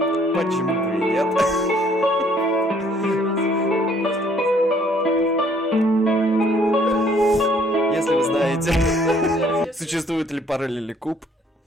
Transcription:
0.00 0.37 E3 medium
0.00 0.67 E4 medium
0.00 0.41 G#4 medium
0.00 0.41 D5 medium
0.34 2.70 F#3 medium
0.68 2.36 E4 medium
1.01 1.68 A4 medium
1.36 2.01 C#5 medium
1.69 2.77 A4 medium
2.03 2.76 C#5 medium
2.37 3.37 E4 soft
2.70 3.02 G3 medium
3.04 5.72 G3 medium
3.37 5.05 E4 medium
3.71 3.88 A4 medium
3.88 4.37 B4 medium
4.05 4.70 D5 medium
4.38 5.79 B4 medium
4.71 5.37 D5 medium
5.05 6.06 E4 medium
5.39 5.79 D5 medium
5.72 8.41 A3 medium
6.06 7.74 E4 medium
6.40 7.06 G#4 soft
6.73 7.39 C#5 medium
7.07 9.08 G#4 medium
7.40 8.07 C#5 medium
7.74 8.75 E4 medium
8.07 8.24 B4 medium
8.24 8.48 C#5 medium
8.41 9.64 E3 medium
8.75 9.64 E4 medium
9.08 9.64 G#4 medium
9.43 9.64 D5 medium

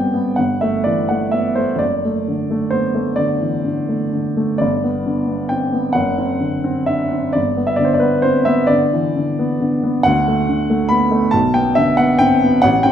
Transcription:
0.00 0.33 G1 medium
0.00 0.40 G3 soft
0.00 0.14 B3 soft
0.00 0.14 C4 soft
0.00 0.40 D5 medium
0.00 0.37 G5 medium
0.14 0.38 B3 medium
0.36 1.78 G1 medium
0.36 0.61 F#5 medium
0.61 1.01 A3 medium
0.61 0.86 E5 medium
0.84 1.25 E3 soft
0.84 1.09 D5 medium
1.09 1.49 A3 soft
1.09 1.34 F#5 medium
1.31 1.58 B3 soft
1.31 1.57 E5 medium
1.55 1.81 A3 soft
1.55 1.80 C5 medium
1.76 4.56 F#1 medium
1.76 2.71 D5 medium
2.05 2.41 A3 soft
2.28 2.64 D3 soft
2.51 2.86 A3 soft
2.70 2.95 B3 soft
2.70 3.17 C5 medium
2.95 3.32 A3 medium
3.16 3.56 D3 soft
3.16 4.57 D5 medium
3.41 3.65 E3 soft
3.65 4.04 D3 soft
3.89 4.28 A3 soft
4.13 4.52 D3 soft
4.37 4.61 A3 soft
4.58 5.91 G1 medium
4.58 5.50 D5 medium
4.84 5.21 B3 soft
5.06 5.43 D3 soft
5.28 5.64 B3 soft
5.49 5.74 C4 soft
5.49 5.95 G5 medium
5.73 5.96 B3 medium
5.93 7.32 F#1 medium
5.93 6.88 F#5 medium
6.18 6.56 C4 medium
6.40 6.80 D3 soft
6.64 7.03 C4 medium
6.86 7.13 D4 soft
6.86 7.34 E5 medium
7.11 7.35 C4 soft
7.33 10.03 G1 medium
7.33 7.67 D5 medium
7.57 7.93 B3 medium
7.67 7.76 E5 medium
7.76 8.16 D3 soft
7.76 7.85 D5 medium
7.85 7.94 C5 medium
7.94 8.03 D5 medium
7.99 8.38 B3 soft
7.99 8.24 B4 medium
8.22 8.48 C4 medium
8.22 8.47 C5 medium
8.45 8.84 B3 medium
8.45 8.70 E5 medium
8.67 9.07 D3 medium
8.67 10.05 D5 medium
8.93 9.17 E3 soft
9.16 9.53 D3 medium
9.39 9.76 B3 medium
9.61 9.97 D3 medium
9.83 10.06 B3 medium
10.03 11.31 D2 medium
10.03 10.91 F#5 loud
10.28 10.63 A3 medium
10.49 10.84 D3 medium
10.70 11.05 A3 medium
10.89 11.13 B3 medium
10.89 11.33 B5 loud
11.11 11.34 A3 medium
11.31 12.59 B1 medium
11.31 11.55 A5 loud
11.54 11.91 B3 medium
11.54 11.77 G5 loud
11.75 12.12 D3 medium
11.75 11.99 E5 loud
11.97 12.34 B3 medium
11.97 12.20 F#5 loud
12.19 12.42 C4 medium
12.19 12.63 G5 loud
12.43 12.64 B3 medium
12.62 12.91 A1 medium
12.62 12.84 F#5 loud
12.83 12.91 C4 medium
12.83 12.91 G5 loud

